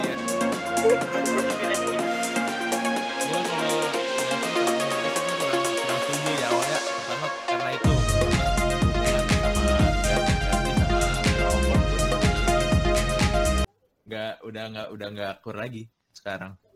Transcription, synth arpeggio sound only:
X:1
M:4/4
L:1/16
Q:1/4=123
K:Fm
V:1 name="Synth arpeggio sound"
F z4 F F d d z c d z F F B | F z4 F F d d z c d z F F B | F z4 F F d d z c d z F F B | F z4 F F d d z c d z F F B |
E z e z A f F c z F e z A f z2 | E z e z A f F c z F e z A f z2 | E z e z A f F c z F e z A f z2 |]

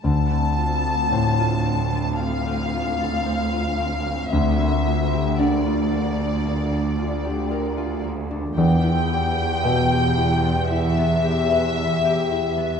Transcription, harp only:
X:1
M:4/4
L:1/16
Q:1/4=56
K:Dm
V:1 name="Harp"
D, C F A c F C A, C A, F A c F C A, | D, B, F G B F B, D B, D F G B F B, D | E, E G =B e G E =B, E B, G B e G E B, |]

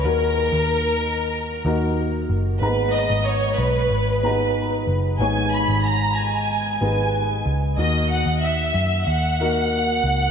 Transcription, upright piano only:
X:1
M:4/4
L:1/8
Q:1/4=93
K:G#m
V:1 name="Upright piano"
[D,A,DFA]3 z2 [A,DFA]2 z | [G,,A,B,DGa]3 z2 [B,DGa]2 z | [G,,B,DGc]3 z2 [B,DGB]2 z | [D,A,FA]3 z2 [A,DFA]2 z |]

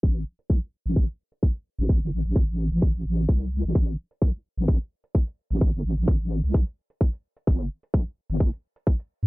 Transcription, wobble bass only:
X:1
M:4/4
L:1/16
Q:"Swing 16ths" 1/4=129
K:Am
V:1 name="Wobble bass" clef=bass
A,,,2 z2 C,, z2 A,,,2 z6 A,,,- | A,,, G,,, A,,, A,,,4 A,,,2 A,,, A,,,2 z3 A,,, | A,,,2 z2 C,, z2 A,,,2 z6 A,,,- | A,,, G,,, A,,, A,,,4 C,,2 z6 z |
G,,,2 z2 B,,, z2 G,,,2 z6 G,, |]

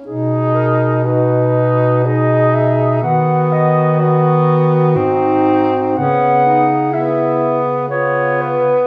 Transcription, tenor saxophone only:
X:1
M:3/4
L:1/8
Q:1/4=61
K:B
V:1 name="Tenor saxophone"
D2 D2 D2 | B,2 B,2 ^B,2 | B, z B,2 B,2 |]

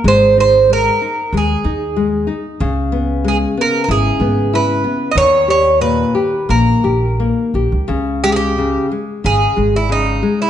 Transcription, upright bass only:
X:1
M:4/4
L:1/16
Q:1/4=92
K:C#dor
V:1 name="Upright bass" clef=bass
G,,,8 D,,2 D,,6 | C,,8 G,,,2 G,,,6 | D,,8 A,,,2 A,,,4 A,,, C,, | C,,8 G,,,2 G,,,6 |]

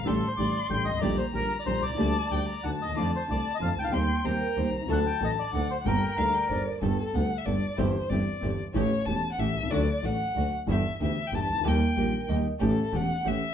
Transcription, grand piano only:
X:1
M:3/4
L:1/16
Q:1/4=186
K:Gm
V:1 name="Grand piano" clef=bass
[A,,,A,,D,G,A,G]2 z2 [A,,,A,,D,G,A,G]2 z2 [A,,,A,,D,G,A,G]2 z/2 G,,,/2 _A,,,/2 =A,,,/2 | [B,,,B,,D,G,B,G]2 z2 [B,,,B,,D,G,B,G]2 z2 [B,,,B,,D,G,B,G]2 z/2 =B,,,/2 C,,/2 ^C,,/2 | [D,,D,G,B,G]2 z2 [D,,D,G,B,G]2 z2 [D,,D,^F,A,^F]2 z/2 D,,/2 E,,/2 =E,,/2 | [F,,D,F,A,CF]2 z2 [C,,C,D,A,CF]2 z2 [F,,D,F,A,CF]2 z/2 C,,/2 ^C,,/2 D,,/2 |
[E,,E,G,CG]2 z2 [E,,E,G,CG]2 z2 [E,,E,G,CG]2 z/2 =B,,,/2 C,,/2 ^C,,/2 | [D,,D,^F,A,DA]2 z2 [A,,,A,,F,A,DA]2 z2 [D,,D,F,A,DA]2 z2 | [G,,,G,,G,B,DA]2 z2 [D,,D,G,B,DA]2 z2 [G,,,G,,G,B,DA]2 z2 | [K:G] [G,,,G,,G,B,DA]2 z2 [D,,D,G,B,DA]2 z2 [G,,,G,,G,B,DA]2 z2 |
[G,,,G,,E,G,CG]2 z2 [G,,,G,,E,G,CG]2 z2 [G,,,G,,E,G,CG]2 z2 | [A,,,A,,E,A,^CG]2 z2 [E,,,E,,E,A,CG]2 z2 [A,,,A,,E,A,CG]2 z/2 B,,,/2 =C,,/2 ^C,,/2 | [D,,D,F,A,DA]2 z2 [A,,,A,,F,A,DA]2 z2 [D,,D,F,A,DA]2 z2 | [G,,,G,,E,B,DG]2 z2 [D,,D,E,B,DG]2 z2 [G,,,G,,E,B,DG]2 z/2 C,,/2 ^C,,/2 D,,/2 |
[_E,,_E,G,_B,G]2 z2 [_B,,,_B,,E,G,B,G]2 z2 [E,,E,G,B,G]2 z2 | [A,,,A,,E,A,^CG]2 z2 [E,,,E,,E,A,CG]2 z2 [A,,,A,,E,A,CG]2 z2 |]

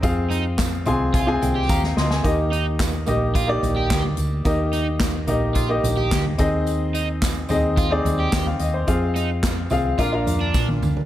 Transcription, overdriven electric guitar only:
X:1
M:4/4
L:1/16
Q:1/4=108
K:Eb
V:1 name="Overdriven electric guitar"
z2 E z4 z F z2 G2 z3 | z2 E z4 z F z2 G2 z3 | z2 E z4 z F z2 G2 z3 | z2 E z4 z F z2 G2 z3 |
z2 E z4 z F z2 D2 z3 |]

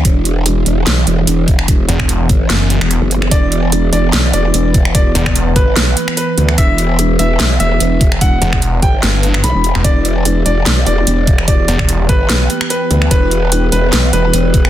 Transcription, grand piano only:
X:1
M:4/4
L:1/8
Q:"Swing 16ths" 1/4=147
K:Em
V:1 name="Grand piano"
z8 | z8 | d3 d2 d3 | d3 B3 B2 |
e3 e2 e3 | f3 g3 b2 | d3 d2 d3 | d3 B3 B2 |
B3 B2 B3 |]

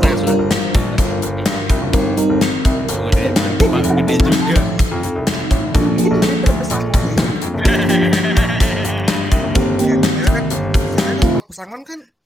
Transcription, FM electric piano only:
X:1
M:4/4
L:1/8
Q:1/4=126
K:Cdor
V:1 name="FM electric piano"
[G,DFBcf] [G,DFB]3 z4 | [G,CEB] [G,CEB]3 z3 [F,CEA]- | [F,CEA] [F,CEA]3 z4 | [F,B,DA] [F,B,D_A=A]3 z4 |
[F,B,DG] [F,B,DG]3 z4 | [E,B,CG] [E,B,CG]3 z3 [E,A,CF] |]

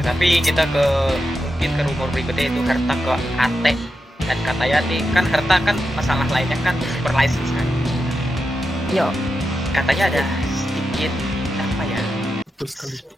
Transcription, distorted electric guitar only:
X:1
M:4/4
L:1/8
Q:1/4=116
K:Emix
V:1 name="Distorted electric guitar" clef=bass
[E,,E,]2 [D,D] E,, [E,,E,] E,, [D,D] [E,,E,]- | [E,,E,] [B,,B,]2 [E,E] [B,,B,] [_B,,_B,] z2 | [A,,E,A,]2 [A,,E,A,] [A,,E,A,] [A,,E,A,]2 [A,,E,A,] [E,,B,,E,] | [E,,B,,E,]2 [E,,B,,E,] [E,,B,,E,] [E,,B,,E,]2 [E,,B,,E,] [E,,B,,E,] |
[=C,=G,=C]2 [C,G,C] [C,G,C] [C,G,C]2 [C,G,C] [C,G,C] | [=C,=G,=C]2 [C,G,C] [C,G,C] [C,G,C]2 [C,G,C] [C,G,C] |]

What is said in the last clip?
Tapi kita ke mungkin ke rumor berikutnya itu Herta ke AT dan katanya nih kan Herta kan masalah lainnya kan super license kan sebenarnya. Yo, Katanya ada sedikit apa ya Betul sekali.